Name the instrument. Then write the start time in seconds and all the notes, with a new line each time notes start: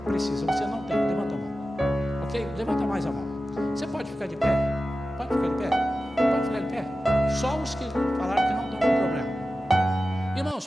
grand piano
Already playing: C#2 E5
0.06 G#3 C#4 G#4
0.48 F#5
0.91 G#3 C#4 G#4 E5
1.79 C#2 C#5
2.68 G#3 C#4 G#4
3.56 G#3 C#4 G#4
4.41 C#2 E5
5.30 B3 C#4 A4
5.72 F#5
6.17 B3 C#4 A4 E5
7.05 C#2 E5
7.95 B3 C#4 A4
8.37 F#5
8.81 B3 C#4 A4 E5
9.71 F#2 F#5